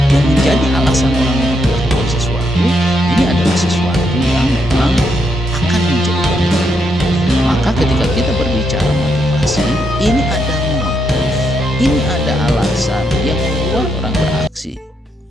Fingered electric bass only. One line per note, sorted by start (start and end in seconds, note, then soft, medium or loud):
0.00 0.20 C#2 loud
0.24 1.60 C2 medium
1.64 1.89 A#1 loud
1.91 2.50 A#1 loud
2.55 3.28 F2 medium
3.32 4.18 F2 medium
4.22 4.45 C2 medium
4.47 4.70 A#1 loud
4.71 4.96 C2 loud
4.97 5.57 A#1 loud
5.62 6.34 F2 medium
6.39 7.25 F2 medium
7.27 7.51 C2 medium
7.53 7.76 A#1 medium
7.77 8.03 C2 medium
8.04 8.77 C1 medium
8.80 9.39 D1 medium
9.43 10.02 A#1 medium
10.05 11.06 C1 medium
11.09 11.82 C1 medium
11.86 12.45 D1 loud
12.48 13.08 A#1 medium
13.11 14.11 C1 medium
14.14 14.47 D#1 loud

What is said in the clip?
yang menjadi alasan orang untuk melakukan sesuatu ini adalah sesuatu yang memang akan menjadi penting. Maka ketika kita berbicara motivasi, ini ada motif ini ada alasan yang membuat orang beraksi.